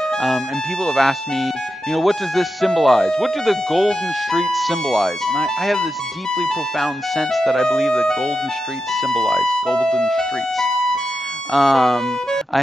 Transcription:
Already playing: D#5
0.13 G#5
0.53 A5
1.30 F#5
1.56 G#5
1.83 A5
2.09 G#5
2.34 F#5
2.61 E5
2.87 D#5
3.38 F#5
3.90 G#5
4.30 B5
4.69 C#6
5.21 B5
5.48 A5
5.74 B5
5.99 C#6
6.25 B5
6.51 A5
6.77 G#5
7.03 F#5
7.30 E5
7.57 D#5
8.10 F#5
8.49 A5
8.88 B5
9.66 E5
10.18 F#5
10.58 B5
10.97 C#6
11.74 B4
12.27 C#5

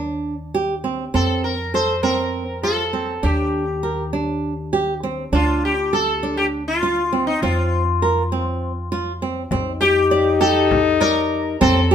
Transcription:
Already playing: D#2 D4
0.54 G4
0.84 C4
1.14 F2 C4 A4
1.44 A#4
1.74 A4 C5
2.03 C4 A#4
2.63 F4 A4
2.93 C4
3.23 D#2 D4 G4
3.83 A#4
4.13 D4
4.73 G4
5.03 C4
5.32 D2 D4 F4
5.65 G4
5.93 A4
6.23 D4
6.37 G4
6.68 F4
6.83 F4
7.13 C4
7.27 D#4
7.42 F2 C4 F4
8.02 A#4
8.32 C4
8.92 F4
9.22 C4
9.51 F2 C4 D#4, frame drum
9.81 G4
10.11 D5
10.41 G4 A4
10.71 frame drum
11.00 A#4 D5
11.60 F2 C4 A4, frame drum

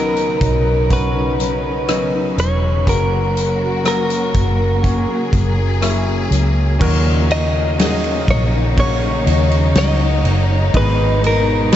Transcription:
Already playing: B1 B2 C#3 D#3 F#3 B3 C#4 D#4 A#4
0.17 closed hi-hat
0.40 B1 F#3 C#4 D#4, kick, closed hi-hat
0.89 B3 C#4 F#4 B4, kick, closed hi-hat
1.14 F#3 C#4 D#4 B4
1.39 F#3 C#4 D#4 B4, closed hi-hat
1.87 B2 D#3 F#3 B3 C#4 D#4 B4, cross-stick, closed hi-hat
2.12 F#3 C#4 D#4 B4
2.37 E1 F#3 C#4 D#4 B4 C#5, closed hi-hat
2.86 F#1 C#3 F#3 A#3 C#4 F#4 A#4, kick, closed hi-hat
3.37 closed hi-hat
3.60 C#4 F#4 A#4
3.84 F#3 A#3 C#4 F#4 A#4, cross-stick, closed hi-hat
3.88 A#4
4.10 closed hi-hat
4.33 F#1 F#3 C#4 F#4 A#4, kick, closed hi-hat
4.58 C#4 F#4 A#4
4.82 A#3 C#4 F#4 G#4, kick, closed hi-hat
5.07 C#4 F#4 A#4
5.32 F#1 F#3 C#4 F#4 A#4, kick, closed hi-hat
5.57 C#4 F#4 A#4
5.81 F#3 A#3 C#4 E4 F#4 A#4, cross-stick, closed hi-hat
6.06 C#4 F#4 A#4
6.31 C#2 F#3 C#4 F#4 A#4, closed hi-hat
6.79 D#2 A#2 C#3 D#3 F#3 A#3 C#4 D#4 F#4 A#4, kick, crash
7.29 F#3 C#4 D#4 A#4 D#5, ride
7.78 D#3 F#3 C#4 D#4 F#4 G#4 A#4, snare, ride
8.04 ride
8.27 A#1 F#3 C#4 D#4 A#4 C#5, kick, ride
8.52 C#4 D#4 A#4
8.76 C#4 D#4 F#4 C#5, kick, ride
9.01 C#4 D#4 A#4
9.26 D#2 F#3 C#4 D#4 A#4, ride
9.51 ride
9.75 C#2 D#3 F#3 C#4 D#4 F#4 A#4 C#5 D#5, snare, ride
10.00 C#4 D#4 A#4
10.24 F#1 F#3 C#4 D#4 A#4, ride
10.48 C#5
10.73 G#1 G#2 B2 D#3 G#3 B3 D#4 G#4 B4 D#5, kick, ride
11.23 G#3 B3 D#4 G#4 A#4, ride
11.71 B3 D#4

